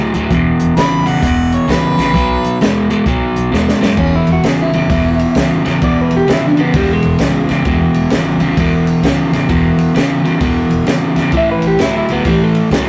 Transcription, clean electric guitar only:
3.99 C#4
4.16 E4
4.32 F#4
4.47 G#4
4.62 E4
5.84 D5
6.01 B4
6.17 G4
6.33 E4
6.47 D4
6.60 B3
6.76 G3
6.93 G#3
11.37 E5
11.51 B4
11.67 G4
11.81 E4
11.97 E4
12.12 B3
12.27 G3
12.44 A3

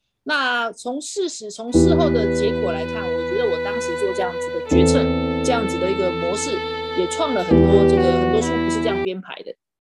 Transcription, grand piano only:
1.74 E2 B3 E4 G4
4.71 E2 C4 E4 A4
7.51 E2 B3 E4 G4

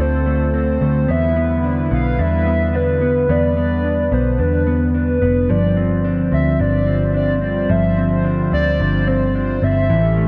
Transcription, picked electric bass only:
0.00 D2
0.81 D2
1.09 E2
1.92 B1
2.19 E2
3.29 E2
4.12 B1
4.40 E2
5.22 F1
5.50 G1
6.32 D2
6.60 G1
7.70 G1
8.53 D2
8.80 G1
9.62 G1
9.90 A1

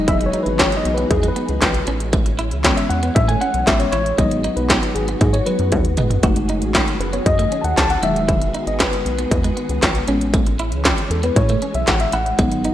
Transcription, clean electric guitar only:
0.08 E4
0.21 muted clean electric guitar stroke
0.34 D#4
0.59 C#4
0.72 muted clean electric guitar stroke
0.97 B3
1.11 muted clean electric guitar stroke
1.23 G#3
1.36 B3
1.88 C#4
2.14 A3
2.26 muted clean electric guitar stroke
2.39 E4
2.65 C#4
2.77 muted clean electric guitar stroke
3.03 B3
3.16 muted clean electric guitar stroke
3.29 A3
3.41 C#4
3.93 E4
4.19 G#3
4.32 muted clean electric guitar stroke
4.44 D#4
4.70 C#4
4.83 muted clean electric guitar stroke
5.09 B3
5.21 muted clean electric guitar stroke
5.34 G#3
5.47 F#3
5.98 G#3
6.24 F#4
6.37 muted clean electric guitar stroke
6.50 D#4
6.75 C#4
6.88 muted clean electric guitar stroke
7.13 B3
7.26 muted clean electric guitar stroke
7.39 A3
7.52 C#4
8.03 D#4
8.28 E4
8.42 muted clean electric guitar stroke
8.55 D#4
8.80 C#4
8.93 muted clean electric guitar stroke
9.19 B3
9.32 muted clean electric guitar stroke
9.44 G#3
9.57 B3
10.08 C#4
10.34 A3
10.47 muted clean electric guitar stroke
10.60 E4
10.85 C#4
10.98 muted clean electric guitar stroke
11.24 B3
11.37 muted clean electric guitar stroke
11.50 A3
11.62 C#4
12.13 E4
12.39 G#3
12.52 muted clean electric guitar stroke
12.65 D#4

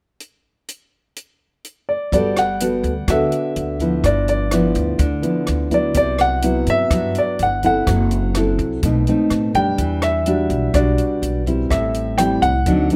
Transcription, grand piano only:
1.89 D5
2.13 D5
2.39 F#5
3.10 E5
4.06 D5
4.29 D5
5.74 D5
5.97 D5
6.21 F#5
6.70 E5
7.18 D5
7.43 F#5
7.66 F#5
9.55 G5
10.03 E5
10.75 D5
11.71 E5
12.18 G5
12.42 F#5

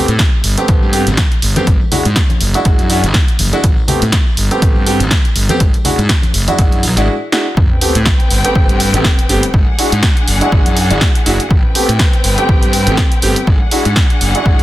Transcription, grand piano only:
0.58 A3 B3 C4 G4
0.68 B3 C4
0.93 A3 B3 C4 G4
1.56 A3 B3 C4 G4
1.91 G#3 D4 E4 F#4
2.54 G#3 D4 E4 F#4
2.66 F#4
2.90 G#3 D4 E4 F#4
3.52 G#3 D4 E4 F#4
3.88 A3 B3 C4 G4
4.51 A3 B3 C4 G4
4.62 A3 B3 C4
4.86 A3 B3 C4 G4
5.49 A3 B3 C4 G4
5.85 G#3 D4 E4 F#4
6.48 G#3 D4 E4 F#4
6.59 G#3 D4 E4 F#4
6.97 G#3 D4 E4 F#4
7.32 G#3 D4 E4 F#4
7.81 A3 B3 C4 G4
8.44 A3 B3 C4 G4
8.55 A3 B3 C4 G4
8.94 A3 B3 C4 G4
9.29 A3 B3 C4 G4
9.79 G#3 D4 E4 F#4
10.41 G#3 D4 E4 F#4
10.52 G#3
10.90 G#3 D4 E4 F#4
11.25 G#3 D4 E4 F#4
11.75 A3 B3 C4 G4
12.38 A3 B3 C4 G4
12.49 A3 B3 C4 G4
12.87 A3 B3 C4 G4
13.22 A3 B3 C4 G4
13.72 G#3 D4 E4 F#4
14.35 G#3 D4 E4 F#4
14.46 G#3 D4 E4 F#4

